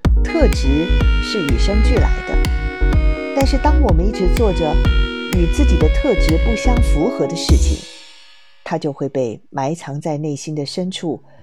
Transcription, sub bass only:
X:1
M:4/4
L:1/16
Q:1/4=125
K:G#m
V:1 name="Sub bass" clef=bass
G,,,2 z G,,, z B,,, z G,,, G,,,2 z2 F,,,2 A,,,2 | D,,,2 z D,,, z G,,, z F,,, F,,,2 z2 D,,,2 B,,,2 | E,,,2 z E,,, z G,,, z F,,, F,,,2 z2 E,,,2 B,,,2 | E,,,2 z E,,, z G,,, z F,,, F,,,2 z4 C,,2 |
z16 |]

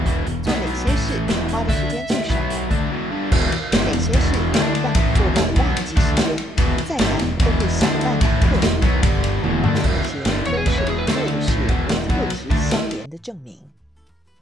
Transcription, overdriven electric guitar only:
X:1
M:4/4
L:1/8
Q:1/4=147
K:Bmix
V:1 name="Overdriven electric guitar" clef=bass
[E,,B,,E,] [E,,B,,] [B,,F,B,]2 [A,,E,A,]2 [E,,B,,E,]2 | [=D,A,=D] z2 [B,,F,B,]2 [D,A,D] [E,,B,,E,] [=G,,D,=G,] | [K:Dlyd] [E,,B,,E,] z [=G,,D,=G,] [E,,B,,] [E,,B,,E,]2 [D,A,D]2 | [A,,E,A,] [E,,B,,E,] [E,,B,,] [B,,F,B,] z [D,A,D] z2 |
[E,,B,,E,] z [=G,,D,=G,] [E,,B,,] [E,,B,,E,]2 [D,A,D]2 | [A,,E,A,] [E,,B,,E,] [E,,B,,] [B,,F,B,] [=G,,D,=G,]2 [E,,B,,E,] [D,A,D] | [E,,B,,E,] z [=G,,D,=G,] [E,,B,,] [E,,B,,E,]2 [D,A,D]2 | [A,,E,A,] [E,,B,,E,] [E,,B,,] [B,,F,B,] z [D,A,D] z2 |]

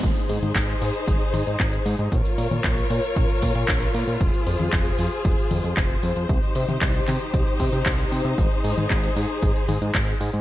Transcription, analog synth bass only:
X:1
M:4/4
L:1/16
Q:1/4=115
K:Ab
V:1 name="Analog synth bass" clef=bass
A,,, z A,, A,, A,,, z A,, z A,,, z A,, A,, A,,, z A,, A,, | B,,, z B,, B,, B,,, z B,, z B,,, z B,, B,, B,,, z B,, B,, | F,,, z F,, F,, F,,, z F,, z F,,, z F,, F,, F,,, z F,, F,, | C,, z C, C, C,, z C, z C,, z C, C, C,, z C, C, |
A,,, z A,, A,, A,,, z A,, z A,,, z A,, A,, A,,, z A,, A,, |]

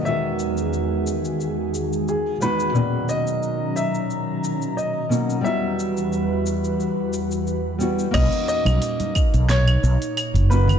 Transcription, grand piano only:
X:1
M:4/4
L:1/8
Q:"Swing 16ths" 1/4=89
K:B
V:1 name="Grand piano"
e6 G B- | B d2 e3 d2 | e6 z2 | d d2 z c3 B |]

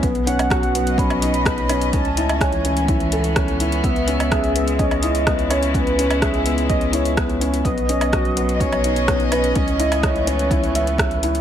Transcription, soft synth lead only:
X:1
M:4/4
L:1/8
Q:1/4=126
K:C#m
V:1 name="Soft synth lead"
z f3 b4 | a2 g4 z2 | e4 d3 c | B2 e2 d c2 z |
d4 c3 B | d3 c4 z |]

